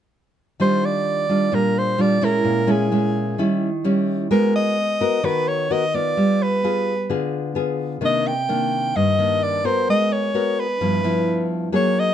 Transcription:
0.60 D#3 G3 D4 F4 C5
0.85 D5
1.29 G3 D4 F4
1.52 A#2 G3 D4 F4 A#4
1.78 C5
1.98 G3 D4 F4 D5
2.21 G#3 C#4 E4 A#4
2.44 A#2
2.67 G#3 C#4 E4 G#4
2.92 G#3 C#4 E4
3.38 D#3 G3 C#4 E4
3.84 G3 C#4 E4
4.31 G#3 B3 F#4 A#4
4.56 D#5
5.00 B3 F#4 A#4
5.23 D#3 B3 F#4 A#4 B4
5.48 C#5
5.70 B3 F#4 A#4 D#5
5.94 B3 F4 D5
6.17 G3
6.43 B4
6.63 B3 F4 G#4
7.09 D3 B3 F4 G#4
7.55 B3 F4 G#4
8.01 C3 D#3 A#3 D4 D#5
8.27 G5
8.49 D#3 A#3 D4
8.96 G2 D#5
9.18 D#3 A#3 D4
9.43 D5
9.64 B3 F#4 A#4 C5
9.89 G#3 D#5
10.12 C#5
10.34 B3 F#4 A#4
10.60 B4
10.81 G2 F3 B3 E4
11.04 F3 B3 E4
11.72 F#3 A#3 D#4 G#4 C#5
11.99 D#5

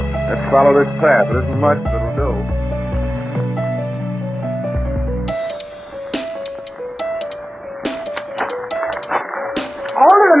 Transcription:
Already playing: C#2 C#3 E3 G#3 G#4 C#5 E5
0.14 C#3 E5
0.35 E3 D5
0.57 G#3
0.78 C#5
0.99 C#5 E5
1.21 C#3 D5
1.32 E2
1.42 E3 C#5
1.53 G#2
1.64 G#3 B4
1.74 C#3
1.85 B1 B2 B3 D4 A4 E5
2.07 D3 F#3 D5
2.17 B1
2.28 F#3
2.49 B1 C#5
2.71 B3 D5
2.92 B1 B2 C#5
3.14 D3
3.35 B2 F#3 B4
3.56 B2 E5
3.78 D3 D5
4.00 F#3
4.21 C#5
4.42 B3 E5
4.63 B2 D5
4.74 B1
4.85 D3 C#5
4.96 B1
5.06 F#3 B4
5.28 E5, closed hi-hat, crash
5.49 D5, closed hi-hat
5.60 closed hi-hat
5.92 C#5
6.14 E5, snare, closed hi-hat
6.35 C#5
6.46 closed hi-hat
6.67 closed hi-hat
6.78 B4
6.99 E5, closed hi-hat
7.21 D5, closed hi-hat
7.32 closed hi-hat
7.64 C#5
7.85 E5, snare, closed hi-hat
8.06 D5, closed hi-hat
8.17 closed hi-hat
8.28 C#5
8.38 closed hi-hat
8.49 B4, closed hi-hat
8.71 E5, closed hi-hat
8.92 D5, closed hi-hat
9.03 closed hi-hat
9.35 C#5
9.56 D5, snare, closed hi-hat
9.78 C#5
9.89 closed hi-hat
10.10 closed hi-hat
10.21 B4

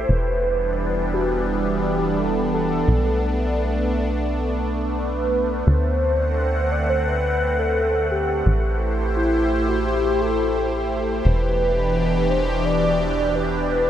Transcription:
0.09 E1 E3 G3 B3 D4 B4
1.14 F#4
1.49 G4
2.19 A4
2.54 A4
2.88 B1 A3
4.98 B4
5.67 D2 D3 C4 C5 F#5
6.72 D5
6.89 C5
7.07 B4
7.59 A4
8.11 G4
8.46 A1 E4 G4 C5
9.16 E4
9.68 F#4
9.86 G4
10.21 A4
11.25 E1 B2 E3 D4 G4 B4
12.31 C5
12.65 D5
13.35 B4

